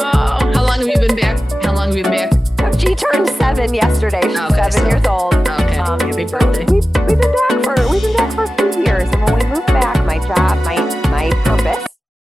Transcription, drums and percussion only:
0.00 shaker
0.13 kick, shaker
0.27 shaker
0.40 kick, cross-stick, shaker
0.54 shaker
0.68 cross-stick, shaker
0.83 shaker
0.95 kick, shaker
1.09 cross-stick, shaker
1.22 kick, shaker
1.37 shaker
1.49 shaker
1.63 cross-stick, shaker
1.76 shaker
1.92 shaker
2.04 shaker
2.18 shaker
2.32 kick, shaker
2.45 shaker
2.58 kick, cross-stick, shaker
2.73 shaker
2.86 cross-stick, shaker
3.01 shaker
3.14 shaker
3.27 cross-stick, shaker
3.41 kick, shaker
3.55 shaker
3.68 shaker
3.81 cross-stick, shaker
3.94 shaker
4.10 shaker
4.22 cross-stick, shaker
4.36 shaker
4.50 kick, shaker
4.64 shaker
4.76 kick, cross-stick, shaker
4.91 shaker
5.04 cross-stick, shaker
5.19 shaker
5.32 kick, shaker
5.46 cross-stick, shaker
5.59 kick, shaker
5.73 shaker
5.86 shaker
6.00 cross-stick, shaker
6.12 shaker
6.28 shaker
6.41 kick, shaker
6.54 shaker
6.68 kick, shaker
6.82 shaker
6.94 kick, cross-stick, shaker
7.09 shaker
7.22 cross-stick, shaker
7.37 shaker
7.50 shaker
7.64 cross-stick, shaker
7.77 kick, crash, shaker
7.91 shaker
8.04 shaker
8.18 cross-stick, shaker
8.30 shaker
8.46 shaker
8.59 cross-stick, shaker
8.72 shaker
8.86 kick, shaker
9.00 shaker
9.12 kick, cross-stick, shaker
9.27 shaker
9.40 cross-stick, shaker
9.55 shaker
9.68 kick, shaker
9.82 cross-stick, shaker
9.95 kick, shaker
10.09 shaker
10.22 shaker
10.36 cross-stick, shaker
10.49 shaker
10.64 shaker
10.77 shaker
10.91 shaker
11.04 kick, shaker
11.18 shaker
11.30 kick, cross-stick, shaker
11.45 shaker
11.59 cross-stick, shaker
11.73 shaker

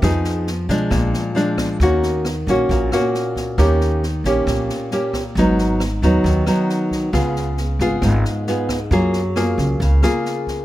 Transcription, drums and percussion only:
0.02 kick, cross-stick, snare
0.24 snare
0.47 snare
0.69 kick, snare
0.91 kick, cross-stick, snare
1.14 snare
1.36 snare
1.58 kick, cross-stick, snare
1.80 kick, snare
2.03 snare
2.25 cross-stick, snare
2.47 kick, snare
2.69 kick, snare
2.92 cross-stick, snare
3.14 snare
3.36 kick, snare
3.58 kick, cross-stick, snare
3.81 snare
4.03 snare
4.24 kick, snare
4.47 kick, cross-stick, snare
4.69 snare
4.91 snare
5.13 kick, cross-stick, snare
5.36 kick, snare
5.58 snare
5.80 cross-stick, snare
6.02 kick, snare
6.25 kick, snare
6.46 cross-stick, snare
6.69 snare
6.91 kick, snare
7.13 kick, cross-stick, snare
7.36 snare
7.57 snare
7.80 kick, snare
8.02 kick, cross-stick, snare
8.25 snare
8.47 snare
8.69 kick, cross-stick, snare
8.91 kick, snare
9.13 snare
9.36 cross-stick, snare
9.58 kick, snare
9.80 kick, snare
10.03 cross-stick, snare
10.25 snare
10.47 kick, snare

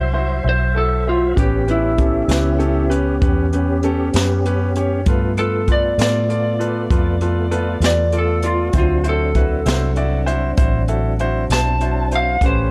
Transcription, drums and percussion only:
1.37 kick, closed hi-hat
1.68 closed hi-hat
1.98 kick, closed hi-hat
2.29 snare, closed hi-hat
2.60 closed hi-hat
2.91 closed hi-hat
3.22 kick, closed hi-hat
3.53 closed hi-hat
3.83 closed hi-hat
4.13 snare, closed hi-hat
4.45 closed hi-hat
4.75 closed hi-hat
5.06 kick, closed hi-hat
5.37 closed hi-hat
5.68 kick, closed hi-hat
5.99 snare, closed hi-hat
6.30 closed hi-hat
6.60 closed hi-hat
6.90 kick, closed hi-hat
7.21 closed hi-hat
7.52 closed hi-hat
7.81 snare, closed hi-hat
8.12 closed hi-hat
8.42 closed hi-hat
8.73 kick, closed hi-hat
9.04 closed hi-hat
9.35 kick, closed hi-hat
9.66 snare, closed hi-hat
9.96 closed hi-hat
10.27 closed hi-hat
10.57 kick, closed hi-hat
10.88 closed hi-hat
11.19 closed hi-hat
11.50 snare, closed hi-hat
11.81 closed hi-hat
12.11 closed hi-hat
12.41 kick, closed hi-hat

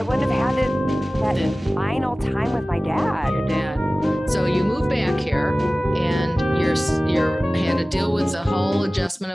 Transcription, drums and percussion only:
0.09 concert bass drum, snare
0.61 concert bass drum, snare
0.88 snare
1.01 snare
1.14 concert bass drum, snare
1.66 concert bass drum, snare
2.19 concert bass drum
2.45 snare
2.71 concert bass drum
2.97 snare
3.23 concert bass drum
3.48 snare
3.75 concert bass drum
4.01 snare
4.28 concert bass drum
4.54 snare
4.80 concert bass drum
5.06 snare
5.32 concert bass drum
5.58 snare
5.85 concert bass drum
6.10 snare
6.37 concert bass drum
6.63 snare
6.88 concert bass drum
7.15 snare
7.40 concert bass drum
7.67 snare
7.92 concert bass drum
8.19 snare
8.45 concert bass drum
8.71 snare
8.97 concert bass drum

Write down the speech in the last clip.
I wouldn't have had to, that the, final time with my dad. Your dad. So you moved back here and you're you're had to deal with the whole adjustment